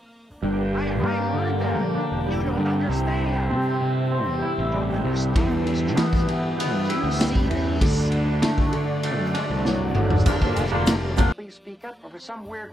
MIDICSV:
0, 0, Header, 1, 6, 480
1, 0, Start_track
1, 0, Tempo, 614754
1, 334, Time_signature, 4, 2, 24, 8
1, 8842, End_track
2, 0, Start_track
2, 0, Title_t, "Tonewheel organ"
2, 0, Program_c, 0, 16
2, 333, Note_on_c, 0, 58, 42
2, 333, Note_on_c, 0, 67, 53
2, 339, Note_on_c, 0, 55, 48
2, 343, Note_on_c, 0, 62, 43
2, 2239, Note_off_c, 0, 58, 0
2, 2245, Note_off_c, 0, 62, 0
2, 2252, Note_on_c, 0, 64, 47
2, 2261, Note_on_c, 0, 60, 46
2, 4161, Note_off_c, 0, 64, 0
2, 4165, Note_off_c, 0, 60, 0
2, 4190, Note_on_c, 0, 64, 50
2, 4192, Note_on_c, 0, 59, 51
2, 6074, Note_off_c, 0, 67, 0
2, 6078, Note_off_c, 0, 55, 0
2, 6090, Note_off_c, 0, 64, 0
2, 6091, Note_off_c, 0, 59, 0
2, 6091, Note_on_c, 0, 66, 55
2, 6093, Note_on_c, 0, 57, 47
2, 6095, Note_on_c, 0, 62, 45
2, 6100, Note_on_c, 0, 50, 50
2, 7993, Note_off_c, 0, 66, 0
2, 7994, Note_off_c, 0, 57, 0
2, 7995, Note_off_c, 0, 62, 0
2, 7998, Note_off_c, 0, 50, 0
2, 8019, Note_on_c, 0, 55, 61
2, 8021, Note_on_c, 0, 62, 52
2, 8022, Note_on_c, 0, 65, 62
2, 8023, Note_on_c, 0, 58, 51
2, 8842, Note_off_c, 0, 55, 0
2, 8842, Note_off_c, 0, 58, 0
2, 8842, Note_off_c, 0, 62, 0
2, 8842, Note_off_c, 0, 65, 0
2, 8842, End_track
3, 0, Start_track
3, 0, Title_t, "Clean electric guitar"
3, 0, Program_c, 1, 27
3, 332, Note_on_c, 1, 43, 62
3, 807, Note_on_c, 1, 58, 55
3, 1036, Note_on_c, 1, 50, 64
3, 1269, Note_off_c, 1, 58, 0
3, 1279, Note_on_c, 1, 58, 60
3, 1524, Note_on_c, 1, 62, 63
3, 1536, Note_off_c, 1, 43, 0
3, 1765, Note_on_c, 1, 55, 56
3, 1995, Note_off_c, 1, 50, 0
3, 2004, Note_on_c, 1, 50, 58
3, 2243, Note_off_c, 1, 50, 0
3, 2246, Note_on_c, 1, 48, 60
3, 2250, Note_off_c, 1, 58, 0
3, 2253, Note_off_c, 1, 62, 0
3, 2730, Note_on_c, 1, 60, 56
3, 2961, Note_off_c, 1, 48, 0
3, 2971, Note_on_c, 1, 48, 60
3, 3205, Note_off_c, 1, 60, 0
3, 3215, Note_on_c, 1, 60, 56
3, 3453, Note_on_c, 1, 64, 66
3, 3694, Note_off_c, 1, 55, 0
3, 3697, Note_on_c, 1, 55, 61
3, 3926, Note_off_c, 1, 48, 0
3, 3936, Note_on_c, 1, 48, 60
3, 4175, Note_off_c, 1, 48, 0
3, 4178, Note_on_c, 1, 52, 63
3, 4180, Note_off_c, 1, 60, 0
3, 4180, Note_off_c, 1, 64, 0
3, 4181, Note_off_c, 1, 55, 0
3, 4657, Note_on_c, 1, 59, 67
3, 4885, Note_off_c, 1, 52, 0
3, 4894, Note_on_c, 1, 52, 57
3, 5132, Note_off_c, 1, 59, 0
3, 5141, Note_on_c, 1, 59, 61
3, 5379, Note_on_c, 1, 64, 59
3, 5623, Note_on_c, 1, 55, 54
3, 5849, Note_off_c, 1, 52, 0
3, 5858, Note_on_c, 1, 52, 61
3, 6097, Note_off_c, 1, 52, 0
3, 6100, Note_on_c, 1, 50, 63
3, 6102, Note_off_c, 1, 64, 0
3, 6104, Note_off_c, 1, 55, 0
3, 6104, Note_off_c, 1, 59, 0
3, 6581, Note_on_c, 1, 57, 58
3, 6811, Note_off_c, 1, 50, 0
3, 6820, Note_on_c, 1, 50, 61
3, 7047, Note_off_c, 1, 57, 0
3, 7057, Note_on_c, 1, 57, 54
3, 7294, Note_on_c, 1, 62, 68
3, 7534, Note_on_c, 1, 54, 55
3, 7764, Note_off_c, 1, 50, 0
3, 7773, Note_on_c, 1, 50, 60
3, 7995, Note_off_c, 1, 50, 0
3, 8005, Note_on_c, 1, 50, 90
3, 8008, Note_off_c, 1, 62, 0
3, 8010, Note_off_c, 1, 54, 0
3, 8012, Note_off_c, 1, 57, 0
3, 8013, Note_on_c, 1, 53, 81
3, 8015, Note_on_c, 1, 58, 82
3, 8018, Note_on_c, 1, 62, 91
3, 8117, Note_off_c, 1, 58, 0
3, 8119, Note_off_c, 1, 62, 0
3, 8123, Note_off_c, 1, 53, 0
3, 8124, Note_off_c, 1, 50, 0
3, 8127, Note_on_c, 1, 58, 62
3, 8129, Note_on_c, 1, 62, 68
3, 8132, Note_on_c, 1, 53, 63
3, 8133, Note_on_c, 1, 50, 54
3, 8288, Note_off_c, 1, 58, 0
3, 8289, Note_off_c, 1, 62, 0
3, 8290, Note_off_c, 1, 53, 0
3, 8291, Note_off_c, 1, 50, 0
3, 8368, Note_on_c, 1, 62, 81
3, 8369, Note_on_c, 1, 58, 82
3, 8375, Note_on_c, 1, 50, 70
3, 8376, Note_on_c, 1, 53, 61
3, 8527, Note_off_c, 1, 62, 0
3, 8528, Note_off_c, 1, 58, 0
3, 8531, Note_off_c, 1, 50, 0
3, 8531, Note_off_c, 1, 53, 0
3, 8723, Note_on_c, 1, 50, 82
3, 8727, Note_on_c, 1, 58, 87
3, 8729, Note_on_c, 1, 53, 92
3, 8732, Note_on_c, 1, 62, 85
3, 8842, Note_off_c, 1, 50, 0
3, 8842, Note_off_c, 1, 53, 0
3, 8842, Note_off_c, 1, 58, 0
3, 8842, Note_off_c, 1, 62, 0
3, 8842, End_track
4, 0, Start_track
4, 0, Title_t, "Tanpura"
4, 0, Program_c, 2, 104
4, 332, Note_on_c, 2, 50, 51
4, 825, Note_on_c, 2, 55, 50
4, 1311, Note_off_c, 2, 55, 0
4, 1311, Note_on_c, 2, 55, 51
4, 1796, Note_on_c, 2, 43, 48
4, 2274, Note_off_c, 2, 50, 0
4, 2277, Note_on_c, 2, 50, 54
4, 2782, Note_off_c, 2, 55, 0
4, 2782, Note_on_c, 2, 55, 49
4, 3272, Note_off_c, 2, 55, 0
4, 3272, Note_on_c, 2, 55, 55
4, 3739, Note_off_c, 2, 43, 0
4, 3742, Note_on_c, 2, 43, 49
4, 4233, Note_off_c, 2, 50, 0
4, 4236, Note_on_c, 2, 50, 56
4, 4724, Note_off_c, 2, 55, 0
4, 4724, Note_on_c, 2, 55, 51
4, 5692, Note_off_c, 2, 43, 0
4, 5695, Note_on_c, 2, 43, 46
4, 6193, Note_off_c, 2, 50, 0
4, 6196, Note_on_c, 2, 50, 57
4, 7625, Note_off_c, 2, 43, 0
4, 7629, Note_on_c, 2, 43, 58
4, 8008, Note_off_c, 2, 50, 0
4, 8012, Note_on_c, 2, 50, 60
4, 8504, Note_off_c, 2, 55, 0
4, 8507, Note_on_c, 2, 55, 57
4, 8842, Note_off_c, 2, 43, 0
4, 8842, Note_off_c, 2, 50, 0
4, 8842, Note_off_c, 2, 55, 0
4, 8842, End_track
5, 0, Start_track
5, 0, Title_t, "Picked electric bass"
5, 0, Program_c, 3, 34
5, 333, Note_on_c, 3, 31, 83
5, 808, Note_off_c, 3, 31, 0
5, 808, Note_on_c, 3, 43, 71
5, 1411, Note_off_c, 3, 43, 0
5, 1411, Note_on_c, 3, 34, 59
5, 1525, Note_off_c, 3, 34, 0
5, 1654, Note_on_c, 3, 28, 66
5, 1989, Note_off_c, 3, 28, 0
5, 2014, Note_on_c, 3, 43, 78
5, 2239, Note_off_c, 3, 43, 0
5, 2253, Note_on_c, 3, 36, 72
5, 2739, Note_on_c, 3, 48, 76
5, 2751, Note_off_c, 3, 36, 0
5, 3336, Note_off_c, 3, 48, 0
5, 3336, Note_on_c, 3, 40, 65
5, 3450, Note_off_c, 3, 40, 0
5, 3578, Note_on_c, 3, 33, 68
5, 3913, Note_off_c, 3, 33, 0
5, 3940, Note_on_c, 3, 36, 83
5, 4164, Note_off_c, 3, 36, 0
5, 4181, Note_on_c, 3, 40, 84
5, 4656, Note_off_c, 3, 40, 0
5, 4656, Note_on_c, 3, 52, 78
5, 5253, Note_off_c, 3, 52, 0
5, 5253, Note_on_c, 3, 43, 69
5, 5370, Note_off_c, 3, 43, 0
5, 5494, Note_on_c, 3, 38, 77
5, 5832, Note_off_c, 3, 38, 0
5, 5858, Note_on_c, 3, 40, 80
5, 6083, Note_off_c, 3, 40, 0
5, 6096, Note_on_c, 3, 38, 89
5, 6576, Note_off_c, 3, 38, 0
5, 6576, Note_on_c, 3, 50, 71
5, 7177, Note_off_c, 3, 50, 0
5, 7177, Note_on_c, 3, 42, 73
5, 7290, Note_off_c, 3, 42, 0
5, 7418, Note_on_c, 3, 36, 64
5, 7751, Note_off_c, 3, 36, 0
5, 7772, Note_on_c, 3, 32, 82
5, 7996, Note_off_c, 3, 32, 0
5, 8014, Note_on_c, 3, 31, 105
5, 8127, Note_off_c, 3, 31, 0
5, 8253, Note_on_c, 3, 29, 82
5, 8842, Note_off_c, 3, 29, 0
5, 8842, End_track
6, 0, Start_track
6, 0, Title_t, "Drums"
6, 4182, Note_on_c, 9, 51, 63
6, 4183, Note_on_c, 9, 36, 83
6, 4261, Note_off_c, 9, 36, 0
6, 4261, Note_off_c, 9, 51, 0
6, 4424, Note_on_c, 9, 51, 49
6, 4502, Note_off_c, 9, 51, 0
6, 4663, Note_on_c, 9, 51, 78
6, 4666, Note_on_c, 9, 38, 92
6, 4741, Note_off_c, 9, 51, 0
6, 4744, Note_off_c, 9, 38, 0
6, 4784, Note_on_c, 9, 36, 69
6, 4862, Note_off_c, 9, 36, 0
6, 4907, Note_on_c, 9, 51, 54
6, 4985, Note_off_c, 9, 51, 0
6, 5152, Note_on_c, 9, 51, 71
6, 5230, Note_off_c, 9, 51, 0
6, 5385, Note_on_c, 9, 51, 57
6, 5463, Note_off_c, 9, 51, 0
6, 5626, Note_on_c, 9, 51, 71
6, 5629, Note_on_c, 9, 38, 87
6, 5704, Note_off_c, 9, 51, 0
6, 5707, Note_off_c, 9, 38, 0
6, 5741, Note_on_c, 9, 36, 69
6, 5820, Note_off_c, 9, 36, 0
6, 5861, Note_on_c, 9, 51, 49
6, 5939, Note_off_c, 9, 51, 0
6, 6100, Note_on_c, 9, 36, 81
6, 6101, Note_on_c, 9, 51, 72
6, 6178, Note_off_c, 9, 36, 0
6, 6179, Note_off_c, 9, 51, 0
6, 6337, Note_on_c, 9, 51, 50
6, 6415, Note_off_c, 9, 51, 0
6, 6578, Note_on_c, 9, 51, 80
6, 6581, Note_on_c, 9, 38, 89
6, 6656, Note_off_c, 9, 51, 0
6, 6659, Note_off_c, 9, 38, 0
6, 6698, Note_on_c, 9, 36, 68
6, 6776, Note_off_c, 9, 36, 0
6, 6813, Note_on_c, 9, 51, 56
6, 6892, Note_off_c, 9, 51, 0
6, 7052, Note_on_c, 9, 51, 67
6, 7130, Note_off_c, 9, 51, 0
6, 7297, Note_on_c, 9, 51, 54
6, 7375, Note_off_c, 9, 51, 0
6, 7537, Note_on_c, 9, 38, 45
6, 7615, Note_off_c, 9, 38, 0
6, 7767, Note_on_c, 9, 45, 62
6, 7845, Note_off_c, 9, 45, 0
6, 7889, Note_on_c, 9, 43, 66
6, 7967, Note_off_c, 9, 43, 0
6, 8009, Note_on_c, 9, 49, 90
6, 8011, Note_on_c, 9, 82, 70
6, 8013, Note_on_c, 9, 36, 92
6, 8087, Note_off_c, 9, 49, 0
6, 8089, Note_off_c, 9, 82, 0
6, 8091, Note_off_c, 9, 36, 0
6, 8133, Note_on_c, 9, 36, 78
6, 8211, Note_off_c, 9, 36, 0
6, 8248, Note_on_c, 9, 51, 64
6, 8252, Note_on_c, 9, 82, 53
6, 8326, Note_off_c, 9, 51, 0
6, 8330, Note_off_c, 9, 82, 0
6, 8483, Note_on_c, 9, 82, 79
6, 8488, Note_on_c, 9, 51, 95
6, 8491, Note_on_c, 9, 38, 102
6, 8561, Note_off_c, 9, 82, 0
6, 8566, Note_off_c, 9, 51, 0
6, 8569, Note_off_c, 9, 38, 0
6, 8721, Note_on_c, 9, 82, 68
6, 8732, Note_on_c, 9, 36, 79
6, 8734, Note_on_c, 9, 51, 70
6, 8799, Note_off_c, 9, 82, 0
6, 8810, Note_off_c, 9, 36, 0
6, 8812, Note_off_c, 9, 51, 0
6, 8842, End_track
0, 0, End_of_file